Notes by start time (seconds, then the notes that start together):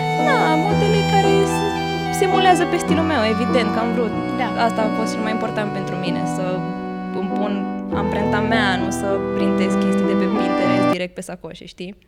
Already playing: D#3 B3 D#4 A4 F#5
0.15 E3 B3 D#4
0.19 A4
0.70 E2 G4 G5
1.24 B3 E4 G4
1.51 A5
1.76 E3 G5
2.06 F#5
2.31 B3 E4 G4 E5
2.60 C#5
2.85 F#2 F#3 F#4 D5
3.49 A#3 E4 F#4
3.80 C#5
4.12 B1 F#3 F#4 C#5
4.79 B3 D4 F#4
5.42 D3 B4
6.04 E3 B3 D4 F#4
6.66 F#3
7.28 G3 B3 D4 F#4
7.92 E2 A4
8.22 B2
8.51 B3 G4
8.80 E4
9.08 G3 G4
9.13 B4
9.39 E4
9.72 G4
10.04 E4
10.35 B3 D4 G4 D5
10.63 B2